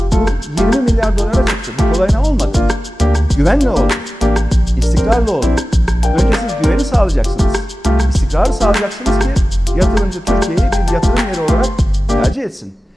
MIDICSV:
0, 0, Header, 1, 4, 480
1, 0, Start_track
1, 0, Key_signature, -1, "major"
1, 0, Tempo, 606061
1, 1656, Time_signature, 4, 2, 24, 8
1, 9773, End_track
2, 0, Start_track
2, 0, Title_t, "Grand piano"
2, 0, Program_c, 0, 0
2, 93, Note_on_c, 0, 57, 77
2, 96, Note_on_c, 0, 65, 74
2, 99, Note_on_c, 0, 69, 86
2, 190, Note_off_c, 0, 57, 0
2, 192, Note_off_c, 0, 65, 0
2, 193, Note_off_c, 0, 69, 0
2, 453, Note_on_c, 0, 57, 87
2, 456, Note_on_c, 0, 65, 80
2, 459, Note_on_c, 0, 67, 93
2, 550, Note_off_c, 0, 57, 0
2, 552, Note_off_c, 0, 65, 0
2, 554, Note_off_c, 0, 67, 0
2, 932, Note_on_c, 0, 65, 53
2, 938, Note_on_c, 0, 69, 58
2, 982, Note_off_c, 0, 65, 0
2, 985, Note_off_c, 0, 69, 0
2, 1052, Note_on_c, 0, 57, 81
2, 1055, Note_on_c, 0, 65, 70
2, 1059, Note_on_c, 0, 67, 88
2, 1150, Note_off_c, 0, 57, 0
2, 1152, Note_off_c, 0, 65, 0
2, 1153, Note_off_c, 0, 67, 0
2, 1412, Note_on_c, 0, 57, 90
2, 1415, Note_on_c, 0, 65, 79
2, 1419, Note_on_c, 0, 67, 96
2, 1510, Note_off_c, 0, 57, 0
2, 1512, Note_off_c, 0, 65, 0
2, 1514, Note_off_c, 0, 67, 0
2, 1894, Note_on_c, 0, 62, 54
2, 1900, Note_on_c, 0, 67, 58
2, 1943, Note_off_c, 0, 62, 0
2, 1946, Note_off_c, 0, 67, 0
2, 2013, Note_on_c, 0, 58, 82
2, 2016, Note_on_c, 0, 62, 73
2, 2019, Note_on_c, 0, 65, 86
2, 2110, Note_off_c, 0, 58, 0
2, 2112, Note_off_c, 0, 62, 0
2, 2114, Note_off_c, 0, 65, 0
2, 2373, Note_on_c, 0, 58, 83
2, 2377, Note_on_c, 0, 62, 78
2, 2380, Note_on_c, 0, 67, 98
2, 2470, Note_off_c, 0, 58, 0
2, 2472, Note_off_c, 0, 62, 0
2, 2474, Note_off_c, 0, 67, 0
2, 2853, Note_on_c, 0, 62, 53
2, 2859, Note_on_c, 0, 65, 61
2, 2902, Note_off_c, 0, 62, 0
2, 2906, Note_off_c, 0, 65, 0
2, 2973, Note_on_c, 0, 58, 77
2, 2976, Note_on_c, 0, 62, 75
2, 2980, Note_on_c, 0, 67, 87
2, 3070, Note_off_c, 0, 58, 0
2, 3072, Note_off_c, 0, 62, 0
2, 3074, Note_off_c, 0, 67, 0
2, 3333, Note_on_c, 0, 58, 89
2, 3336, Note_on_c, 0, 62, 81
2, 3339, Note_on_c, 0, 67, 97
2, 3430, Note_off_c, 0, 58, 0
2, 3432, Note_off_c, 0, 62, 0
2, 3433, Note_off_c, 0, 67, 0
2, 3813, Note_on_c, 0, 62, 54
2, 3820, Note_on_c, 0, 70, 61
2, 3862, Note_off_c, 0, 62, 0
2, 3866, Note_off_c, 0, 70, 0
2, 3933, Note_on_c, 0, 60, 80
2, 3936, Note_on_c, 0, 62, 74
2, 3939, Note_on_c, 0, 70, 84
2, 4030, Note_off_c, 0, 60, 0
2, 4032, Note_off_c, 0, 62, 0
2, 4034, Note_off_c, 0, 70, 0
2, 4291, Note_on_c, 0, 60, 82
2, 4295, Note_on_c, 0, 62, 74
2, 4299, Note_on_c, 0, 64, 93
2, 4389, Note_off_c, 0, 60, 0
2, 4392, Note_off_c, 0, 62, 0
2, 4393, Note_off_c, 0, 64, 0
2, 4773, Note_on_c, 0, 62, 55
2, 4776, Note_on_c, 0, 79, 78
2, 4780, Note_on_c, 0, 70, 58
2, 4822, Note_off_c, 0, 62, 0
2, 4826, Note_off_c, 0, 70, 0
2, 4892, Note_on_c, 0, 60, 79
2, 4896, Note_on_c, 0, 62, 70
2, 4899, Note_on_c, 0, 70, 86
2, 4990, Note_off_c, 0, 60, 0
2, 4992, Note_off_c, 0, 62, 0
2, 4993, Note_off_c, 0, 70, 0
2, 4999, Note_off_c, 0, 79, 0
2, 5017, Note_on_c, 0, 77, 75
2, 5128, Note_off_c, 0, 77, 0
2, 5138, Note_on_c, 0, 74, 74
2, 5254, Note_on_c, 0, 60, 86
2, 5258, Note_on_c, 0, 62, 76
2, 5261, Note_on_c, 0, 70, 94
2, 5351, Note_off_c, 0, 60, 0
2, 5353, Note_off_c, 0, 62, 0
2, 5355, Note_off_c, 0, 70, 0
2, 5472, Note_off_c, 0, 74, 0
2, 5734, Note_on_c, 0, 65, 55
2, 5741, Note_on_c, 0, 67, 62
2, 5783, Note_off_c, 0, 65, 0
2, 5786, Note_off_c, 0, 67, 0
2, 5854, Note_on_c, 0, 57, 82
2, 5856, Note_on_c, 0, 65, 73
2, 5860, Note_on_c, 0, 67, 90
2, 5951, Note_off_c, 0, 57, 0
2, 5952, Note_off_c, 0, 65, 0
2, 5954, Note_off_c, 0, 67, 0
2, 6214, Note_on_c, 0, 57, 85
2, 6217, Note_on_c, 0, 65, 79
2, 6220, Note_on_c, 0, 67, 92
2, 6311, Note_off_c, 0, 57, 0
2, 6312, Note_off_c, 0, 65, 0
2, 6314, Note_off_c, 0, 67, 0
2, 6692, Note_on_c, 0, 65, 55
2, 6699, Note_on_c, 0, 69, 60
2, 6742, Note_off_c, 0, 65, 0
2, 6745, Note_off_c, 0, 69, 0
2, 6813, Note_on_c, 0, 57, 80
2, 6817, Note_on_c, 0, 65, 70
2, 6820, Note_on_c, 0, 67, 86
2, 6911, Note_off_c, 0, 57, 0
2, 6912, Note_off_c, 0, 65, 0
2, 6914, Note_off_c, 0, 67, 0
2, 7173, Note_on_c, 0, 57, 83
2, 7176, Note_on_c, 0, 65, 81
2, 7180, Note_on_c, 0, 67, 95
2, 7270, Note_off_c, 0, 57, 0
2, 7272, Note_off_c, 0, 65, 0
2, 7274, Note_off_c, 0, 67, 0
2, 7653, Note_on_c, 0, 65, 55
2, 7660, Note_on_c, 0, 67, 59
2, 7702, Note_off_c, 0, 65, 0
2, 7706, Note_off_c, 0, 67, 0
2, 7773, Note_on_c, 0, 57, 80
2, 7776, Note_on_c, 0, 65, 76
2, 7780, Note_on_c, 0, 67, 89
2, 7870, Note_off_c, 0, 57, 0
2, 7872, Note_off_c, 0, 65, 0
2, 7874, Note_off_c, 0, 67, 0
2, 8132, Note_on_c, 0, 57, 88
2, 8136, Note_on_c, 0, 65, 76
2, 8136, Note_on_c, 0, 74, 70
2, 8140, Note_on_c, 0, 67, 93
2, 8230, Note_off_c, 0, 57, 0
2, 8232, Note_off_c, 0, 65, 0
2, 8234, Note_off_c, 0, 67, 0
2, 8359, Note_off_c, 0, 74, 0
2, 8375, Note_on_c, 0, 77, 80
2, 8487, Note_off_c, 0, 77, 0
2, 8494, Note_on_c, 0, 79, 73
2, 8606, Note_off_c, 0, 79, 0
2, 8610, Note_on_c, 0, 65, 53
2, 8614, Note_on_c, 0, 81, 76
2, 8618, Note_on_c, 0, 67, 60
2, 8661, Note_off_c, 0, 65, 0
2, 8665, Note_off_c, 0, 67, 0
2, 8731, Note_on_c, 0, 57, 79
2, 8733, Note_on_c, 0, 65, 72
2, 8738, Note_on_c, 0, 67, 86
2, 8829, Note_off_c, 0, 57, 0
2, 8831, Note_off_c, 0, 65, 0
2, 8833, Note_off_c, 0, 67, 0
2, 8838, Note_off_c, 0, 81, 0
2, 8855, Note_on_c, 0, 79, 72
2, 9078, Note_off_c, 0, 79, 0
2, 9092, Note_on_c, 0, 57, 85
2, 9095, Note_on_c, 0, 65, 80
2, 9095, Note_on_c, 0, 84, 72
2, 9099, Note_on_c, 0, 67, 97
2, 9190, Note_off_c, 0, 57, 0
2, 9191, Note_off_c, 0, 65, 0
2, 9193, Note_off_c, 0, 67, 0
2, 9319, Note_off_c, 0, 84, 0
2, 9572, Note_on_c, 0, 58, 84
2, 9575, Note_on_c, 0, 62, 77
2, 9579, Note_on_c, 0, 67, 96
2, 9670, Note_off_c, 0, 58, 0
2, 9672, Note_off_c, 0, 62, 0
2, 9673, Note_off_c, 0, 67, 0
2, 9773, End_track
3, 0, Start_track
3, 0, Title_t, "Sub bass"
3, 0, Program_c, 1, 38
3, 0, Note_on_c, 1, 29, 115
3, 305, Note_off_c, 1, 29, 0
3, 456, Note_on_c, 1, 29, 93
3, 556, Note_off_c, 1, 29, 0
3, 694, Note_on_c, 1, 29, 108
3, 997, Note_off_c, 1, 29, 0
3, 1056, Note_on_c, 1, 28, 99
3, 1156, Note_off_c, 1, 28, 0
3, 1655, Note_on_c, 1, 31, 101
3, 1957, Note_off_c, 1, 31, 0
3, 2015, Note_on_c, 1, 31, 96
3, 2116, Note_off_c, 1, 31, 0
3, 2374, Note_on_c, 1, 38, 90
3, 2576, Note_off_c, 1, 38, 0
3, 2616, Note_on_c, 1, 31, 116
3, 2918, Note_off_c, 1, 31, 0
3, 2976, Note_on_c, 1, 31, 96
3, 3076, Note_off_c, 1, 31, 0
3, 3336, Note_on_c, 1, 33, 100
3, 3537, Note_off_c, 1, 33, 0
3, 3576, Note_on_c, 1, 34, 108
3, 4146, Note_off_c, 1, 34, 0
3, 4295, Note_on_c, 1, 34, 101
3, 4396, Note_off_c, 1, 34, 0
3, 4535, Note_on_c, 1, 34, 96
3, 4837, Note_off_c, 1, 34, 0
3, 4896, Note_on_c, 1, 33, 88
3, 4997, Note_off_c, 1, 33, 0
3, 5495, Note_on_c, 1, 29, 111
3, 5797, Note_off_c, 1, 29, 0
3, 5855, Note_on_c, 1, 29, 102
3, 5956, Note_off_c, 1, 29, 0
3, 6215, Note_on_c, 1, 36, 87
3, 6417, Note_off_c, 1, 36, 0
3, 6454, Note_on_c, 1, 29, 103
3, 6757, Note_off_c, 1, 29, 0
3, 6815, Note_on_c, 1, 29, 96
3, 6916, Note_off_c, 1, 29, 0
3, 7176, Note_on_c, 1, 31, 96
3, 7377, Note_off_c, 1, 31, 0
3, 7415, Note_on_c, 1, 29, 118
3, 7985, Note_off_c, 1, 29, 0
3, 8136, Note_on_c, 1, 29, 92
3, 8236, Note_off_c, 1, 29, 0
3, 8375, Note_on_c, 1, 29, 106
3, 8677, Note_off_c, 1, 29, 0
3, 8736, Note_on_c, 1, 28, 101
3, 8836, Note_off_c, 1, 28, 0
3, 9335, Note_on_c, 1, 31, 104
3, 9637, Note_off_c, 1, 31, 0
3, 9695, Note_on_c, 1, 31, 95
3, 9773, Note_off_c, 1, 31, 0
3, 9773, End_track
4, 0, Start_track
4, 0, Title_t, "Drums"
4, 92, Note_on_c, 9, 82, 78
4, 94, Note_on_c, 9, 36, 93
4, 172, Note_off_c, 9, 82, 0
4, 174, Note_off_c, 9, 36, 0
4, 214, Note_on_c, 9, 82, 76
4, 216, Note_on_c, 9, 37, 105
4, 293, Note_off_c, 9, 82, 0
4, 296, Note_off_c, 9, 37, 0
4, 335, Note_on_c, 9, 82, 59
4, 414, Note_off_c, 9, 82, 0
4, 456, Note_on_c, 9, 42, 82
4, 456, Note_on_c, 9, 82, 61
4, 535, Note_off_c, 9, 42, 0
4, 535, Note_off_c, 9, 82, 0
4, 573, Note_on_c, 9, 82, 76
4, 574, Note_on_c, 9, 37, 93
4, 652, Note_off_c, 9, 82, 0
4, 653, Note_off_c, 9, 37, 0
4, 695, Note_on_c, 9, 36, 96
4, 695, Note_on_c, 9, 82, 72
4, 774, Note_off_c, 9, 36, 0
4, 774, Note_off_c, 9, 82, 0
4, 814, Note_on_c, 9, 37, 89
4, 815, Note_on_c, 9, 82, 55
4, 894, Note_off_c, 9, 37, 0
4, 894, Note_off_c, 9, 82, 0
4, 937, Note_on_c, 9, 42, 64
4, 937, Note_on_c, 9, 82, 47
4, 1016, Note_off_c, 9, 42, 0
4, 1016, Note_off_c, 9, 82, 0
4, 1056, Note_on_c, 9, 36, 88
4, 1056, Note_on_c, 9, 82, 66
4, 1135, Note_off_c, 9, 36, 0
4, 1136, Note_off_c, 9, 82, 0
4, 1174, Note_on_c, 9, 37, 103
4, 1174, Note_on_c, 9, 39, 105
4, 1177, Note_on_c, 9, 82, 83
4, 1253, Note_off_c, 9, 37, 0
4, 1253, Note_off_c, 9, 39, 0
4, 1256, Note_off_c, 9, 82, 0
4, 1296, Note_on_c, 9, 82, 56
4, 1375, Note_off_c, 9, 82, 0
4, 1415, Note_on_c, 9, 42, 71
4, 1415, Note_on_c, 9, 82, 49
4, 1417, Note_on_c, 9, 36, 87
4, 1494, Note_off_c, 9, 42, 0
4, 1494, Note_off_c, 9, 82, 0
4, 1497, Note_off_c, 9, 36, 0
4, 1536, Note_on_c, 9, 82, 69
4, 1615, Note_off_c, 9, 82, 0
4, 1655, Note_on_c, 9, 36, 115
4, 1655, Note_on_c, 9, 82, 73
4, 1734, Note_off_c, 9, 36, 0
4, 1734, Note_off_c, 9, 82, 0
4, 1776, Note_on_c, 9, 82, 54
4, 1855, Note_off_c, 9, 82, 0
4, 1898, Note_on_c, 9, 42, 76
4, 1898, Note_on_c, 9, 82, 55
4, 1977, Note_off_c, 9, 42, 0
4, 1977, Note_off_c, 9, 82, 0
4, 2013, Note_on_c, 9, 82, 81
4, 2015, Note_on_c, 9, 36, 88
4, 2092, Note_off_c, 9, 82, 0
4, 2094, Note_off_c, 9, 36, 0
4, 2134, Note_on_c, 9, 82, 72
4, 2137, Note_on_c, 9, 37, 107
4, 2213, Note_off_c, 9, 82, 0
4, 2216, Note_off_c, 9, 37, 0
4, 2255, Note_on_c, 9, 82, 61
4, 2334, Note_off_c, 9, 82, 0
4, 2375, Note_on_c, 9, 42, 83
4, 2375, Note_on_c, 9, 82, 58
4, 2455, Note_off_c, 9, 42, 0
4, 2455, Note_off_c, 9, 82, 0
4, 2494, Note_on_c, 9, 82, 80
4, 2495, Note_on_c, 9, 37, 93
4, 2573, Note_off_c, 9, 82, 0
4, 2574, Note_off_c, 9, 37, 0
4, 2616, Note_on_c, 9, 36, 95
4, 2617, Note_on_c, 9, 82, 76
4, 2695, Note_off_c, 9, 36, 0
4, 2696, Note_off_c, 9, 82, 0
4, 2736, Note_on_c, 9, 82, 59
4, 2816, Note_off_c, 9, 82, 0
4, 2858, Note_on_c, 9, 42, 61
4, 2858, Note_on_c, 9, 82, 46
4, 2937, Note_off_c, 9, 42, 0
4, 2937, Note_off_c, 9, 82, 0
4, 2978, Note_on_c, 9, 82, 68
4, 3057, Note_off_c, 9, 82, 0
4, 3094, Note_on_c, 9, 37, 104
4, 3094, Note_on_c, 9, 39, 102
4, 3097, Note_on_c, 9, 82, 85
4, 3173, Note_off_c, 9, 37, 0
4, 3173, Note_off_c, 9, 39, 0
4, 3176, Note_off_c, 9, 82, 0
4, 3218, Note_on_c, 9, 82, 60
4, 3297, Note_off_c, 9, 82, 0
4, 3337, Note_on_c, 9, 42, 67
4, 3337, Note_on_c, 9, 82, 52
4, 3416, Note_off_c, 9, 42, 0
4, 3416, Note_off_c, 9, 82, 0
4, 3454, Note_on_c, 9, 37, 110
4, 3456, Note_on_c, 9, 82, 68
4, 3533, Note_off_c, 9, 37, 0
4, 3535, Note_off_c, 9, 82, 0
4, 3576, Note_on_c, 9, 36, 116
4, 3576, Note_on_c, 9, 82, 70
4, 3655, Note_off_c, 9, 36, 0
4, 3655, Note_off_c, 9, 82, 0
4, 3697, Note_on_c, 9, 82, 55
4, 3776, Note_off_c, 9, 82, 0
4, 3819, Note_on_c, 9, 42, 72
4, 3819, Note_on_c, 9, 82, 54
4, 3898, Note_off_c, 9, 42, 0
4, 3898, Note_off_c, 9, 82, 0
4, 3935, Note_on_c, 9, 36, 88
4, 3935, Note_on_c, 9, 82, 77
4, 4014, Note_off_c, 9, 36, 0
4, 4014, Note_off_c, 9, 82, 0
4, 4055, Note_on_c, 9, 82, 73
4, 4058, Note_on_c, 9, 37, 106
4, 4134, Note_off_c, 9, 82, 0
4, 4137, Note_off_c, 9, 37, 0
4, 4176, Note_on_c, 9, 82, 62
4, 4255, Note_off_c, 9, 82, 0
4, 4297, Note_on_c, 9, 42, 85
4, 4297, Note_on_c, 9, 82, 59
4, 4376, Note_off_c, 9, 42, 0
4, 4376, Note_off_c, 9, 82, 0
4, 4414, Note_on_c, 9, 82, 79
4, 4416, Note_on_c, 9, 37, 93
4, 4493, Note_off_c, 9, 82, 0
4, 4495, Note_off_c, 9, 37, 0
4, 4535, Note_on_c, 9, 36, 98
4, 4536, Note_on_c, 9, 82, 75
4, 4615, Note_off_c, 9, 36, 0
4, 4615, Note_off_c, 9, 82, 0
4, 4656, Note_on_c, 9, 37, 91
4, 4657, Note_on_c, 9, 82, 58
4, 4735, Note_off_c, 9, 37, 0
4, 4736, Note_off_c, 9, 82, 0
4, 4777, Note_on_c, 9, 42, 64
4, 4777, Note_on_c, 9, 82, 47
4, 4856, Note_off_c, 9, 42, 0
4, 4856, Note_off_c, 9, 82, 0
4, 4896, Note_on_c, 9, 36, 88
4, 4897, Note_on_c, 9, 82, 69
4, 4976, Note_off_c, 9, 36, 0
4, 4977, Note_off_c, 9, 82, 0
4, 5015, Note_on_c, 9, 37, 108
4, 5015, Note_on_c, 9, 39, 104
4, 5018, Note_on_c, 9, 82, 81
4, 5094, Note_off_c, 9, 37, 0
4, 5094, Note_off_c, 9, 39, 0
4, 5097, Note_off_c, 9, 82, 0
4, 5137, Note_on_c, 9, 82, 58
4, 5217, Note_off_c, 9, 82, 0
4, 5257, Note_on_c, 9, 42, 73
4, 5257, Note_on_c, 9, 82, 52
4, 5258, Note_on_c, 9, 36, 87
4, 5336, Note_off_c, 9, 42, 0
4, 5336, Note_off_c, 9, 82, 0
4, 5337, Note_off_c, 9, 36, 0
4, 5377, Note_on_c, 9, 82, 67
4, 5456, Note_off_c, 9, 82, 0
4, 5495, Note_on_c, 9, 36, 113
4, 5495, Note_on_c, 9, 82, 69
4, 5574, Note_off_c, 9, 36, 0
4, 5574, Note_off_c, 9, 82, 0
4, 5616, Note_on_c, 9, 82, 55
4, 5695, Note_off_c, 9, 82, 0
4, 5737, Note_on_c, 9, 42, 72
4, 5737, Note_on_c, 9, 82, 53
4, 5817, Note_off_c, 9, 42, 0
4, 5817, Note_off_c, 9, 82, 0
4, 5852, Note_on_c, 9, 82, 81
4, 5854, Note_on_c, 9, 36, 89
4, 5932, Note_off_c, 9, 82, 0
4, 5934, Note_off_c, 9, 36, 0
4, 5973, Note_on_c, 9, 82, 74
4, 5976, Note_on_c, 9, 37, 104
4, 6053, Note_off_c, 9, 82, 0
4, 6055, Note_off_c, 9, 37, 0
4, 6093, Note_on_c, 9, 82, 61
4, 6172, Note_off_c, 9, 82, 0
4, 6215, Note_on_c, 9, 42, 82
4, 6215, Note_on_c, 9, 82, 58
4, 6294, Note_off_c, 9, 42, 0
4, 6294, Note_off_c, 9, 82, 0
4, 6333, Note_on_c, 9, 82, 78
4, 6334, Note_on_c, 9, 37, 94
4, 6412, Note_off_c, 9, 82, 0
4, 6413, Note_off_c, 9, 37, 0
4, 6454, Note_on_c, 9, 82, 75
4, 6455, Note_on_c, 9, 36, 94
4, 6533, Note_off_c, 9, 82, 0
4, 6534, Note_off_c, 9, 36, 0
4, 6574, Note_on_c, 9, 82, 56
4, 6653, Note_off_c, 9, 82, 0
4, 6695, Note_on_c, 9, 42, 64
4, 6695, Note_on_c, 9, 82, 46
4, 6774, Note_off_c, 9, 42, 0
4, 6774, Note_off_c, 9, 82, 0
4, 6816, Note_on_c, 9, 82, 67
4, 6895, Note_off_c, 9, 82, 0
4, 6933, Note_on_c, 9, 37, 101
4, 6933, Note_on_c, 9, 39, 104
4, 6936, Note_on_c, 9, 82, 83
4, 7013, Note_off_c, 9, 37, 0
4, 7013, Note_off_c, 9, 39, 0
4, 7016, Note_off_c, 9, 82, 0
4, 7058, Note_on_c, 9, 82, 55
4, 7137, Note_off_c, 9, 82, 0
4, 7176, Note_on_c, 9, 42, 73
4, 7176, Note_on_c, 9, 82, 51
4, 7255, Note_off_c, 9, 42, 0
4, 7255, Note_off_c, 9, 82, 0
4, 7292, Note_on_c, 9, 37, 105
4, 7295, Note_on_c, 9, 82, 70
4, 7372, Note_off_c, 9, 37, 0
4, 7374, Note_off_c, 9, 82, 0
4, 7414, Note_on_c, 9, 82, 73
4, 7415, Note_on_c, 9, 36, 114
4, 7493, Note_off_c, 9, 82, 0
4, 7494, Note_off_c, 9, 36, 0
4, 7536, Note_on_c, 9, 82, 54
4, 7615, Note_off_c, 9, 82, 0
4, 7657, Note_on_c, 9, 42, 77
4, 7657, Note_on_c, 9, 82, 53
4, 7736, Note_off_c, 9, 42, 0
4, 7736, Note_off_c, 9, 82, 0
4, 7772, Note_on_c, 9, 82, 80
4, 7774, Note_on_c, 9, 36, 90
4, 7852, Note_off_c, 9, 82, 0
4, 7854, Note_off_c, 9, 36, 0
4, 7894, Note_on_c, 9, 82, 76
4, 7897, Note_on_c, 9, 37, 104
4, 7973, Note_off_c, 9, 82, 0
4, 7976, Note_off_c, 9, 37, 0
4, 8014, Note_on_c, 9, 82, 60
4, 8093, Note_off_c, 9, 82, 0
4, 8135, Note_on_c, 9, 42, 85
4, 8135, Note_on_c, 9, 82, 58
4, 8214, Note_off_c, 9, 42, 0
4, 8214, Note_off_c, 9, 82, 0
4, 8253, Note_on_c, 9, 82, 81
4, 8254, Note_on_c, 9, 37, 95
4, 8332, Note_off_c, 9, 82, 0
4, 8333, Note_off_c, 9, 37, 0
4, 8374, Note_on_c, 9, 82, 74
4, 8375, Note_on_c, 9, 36, 97
4, 8453, Note_off_c, 9, 82, 0
4, 8454, Note_off_c, 9, 36, 0
4, 8494, Note_on_c, 9, 37, 95
4, 8494, Note_on_c, 9, 82, 59
4, 8573, Note_off_c, 9, 37, 0
4, 8574, Note_off_c, 9, 82, 0
4, 8615, Note_on_c, 9, 42, 64
4, 8615, Note_on_c, 9, 82, 45
4, 8694, Note_off_c, 9, 42, 0
4, 8694, Note_off_c, 9, 82, 0
4, 8736, Note_on_c, 9, 36, 89
4, 8736, Note_on_c, 9, 82, 67
4, 8815, Note_off_c, 9, 36, 0
4, 8815, Note_off_c, 9, 82, 0
4, 8853, Note_on_c, 9, 37, 105
4, 8853, Note_on_c, 9, 39, 108
4, 8856, Note_on_c, 9, 82, 81
4, 8932, Note_off_c, 9, 37, 0
4, 8932, Note_off_c, 9, 39, 0
4, 8935, Note_off_c, 9, 82, 0
4, 8976, Note_on_c, 9, 82, 60
4, 9055, Note_off_c, 9, 82, 0
4, 9094, Note_on_c, 9, 42, 73
4, 9094, Note_on_c, 9, 82, 51
4, 9097, Note_on_c, 9, 36, 92
4, 9173, Note_off_c, 9, 42, 0
4, 9173, Note_off_c, 9, 82, 0
4, 9176, Note_off_c, 9, 36, 0
4, 9215, Note_on_c, 9, 82, 71
4, 9294, Note_off_c, 9, 82, 0
4, 9334, Note_on_c, 9, 82, 69
4, 9335, Note_on_c, 9, 36, 119
4, 9413, Note_off_c, 9, 82, 0
4, 9414, Note_off_c, 9, 36, 0
4, 9455, Note_on_c, 9, 82, 52
4, 9534, Note_off_c, 9, 82, 0
4, 9576, Note_on_c, 9, 82, 51
4, 9655, Note_off_c, 9, 82, 0
4, 9693, Note_on_c, 9, 82, 76
4, 9695, Note_on_c, 9, 36, 88
4, 9772, Note_off_c, 9, 82, 0
4, 9773, Note_off_c, 9, 36, 0
4, 9773, End_track
0, 0, End_of_file